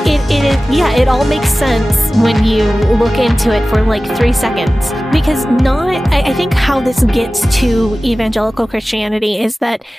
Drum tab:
CC |x---------------|----------------|----------------|----------------|
HH |xxoxxxoxxxoxxxox|xxoxxxoxxxoxxxox|xxox-xo-xxo---ox|--o-------------|
CP |----x----x--x---|----x-------x---|----x----x--x---|----x-------x---|
BD |o---o---o---o---|o---o---o---o---|o---o---o---o---|o---o---o---o---|

CC |x---------------|
HH |----------------|
CP |----------------|
BD |o---------------|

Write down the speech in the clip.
It, it is, yeah, it all makes sense when you look into it for like three seconds. Because not, I, I think how this gets to evangelical Christianity is that